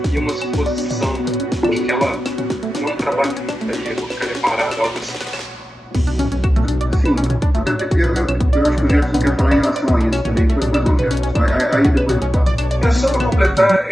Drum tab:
CC |--------------------------------|--------------------------------|--------------------------------|x-------------------------------|
HH |x-x-o-x-x-x-o-x-x-x-oxx-x-x-o-x-|x-x-o-x-x-x-o-x-x-x-oxx-x-x-o-x-|x-x-o-x-x-x-o-x-x-x-oxx---------|x-x-o-x-x-x-o-x-x-x-oxx-x-x-o-x-|
CL |------x---------x---------x-----|----x---------x---------x-------|--x---------x---------x---------|--------x---------x---------x---|
SD |o-------o-------o-------o-------|o---o---o---o---o---o---o---o---|o-o-o-o-o-o-o-o-oooooooo--------|--------------------------------|
T2 |--o-----o-----o-----o-----o-----|o-----o-----o-----o-----o-----o-|----o-----o-----o-----o---------|----o-----o-----o-----o-----o---|
BD |o-------o-------o-------o-------|o-------o-------o-------o-------|o-------o-------o---------------|o-------o-------o-------o-------|

CC |--------------------------------|--------------------------------|--------------------------------|
HH |x-x-o-x-x-x-o-x-x-x-oxx-x-x-o-x-|x-x-o-x-x-x-o-x-x-x-oxx-x-x-o-x-|x-x-o-x-x-x-o-x-x-x-oxx-x-x-o-x-|
CL |------x---------x---------x-----|----x---------x---------x-------|--x---------x---------x---------|
SD |--------------------------------|--------------------------------|--------------------------------|
T2 |--o-----o-----o-----o-----o-----|o-----o-----o-----o-----o-----o-|----o-----o-----o-----o-----o---|
BD |o-------o-------o-------o-------|o-------o-------o-------o-------|o-------o-------o-------o-------|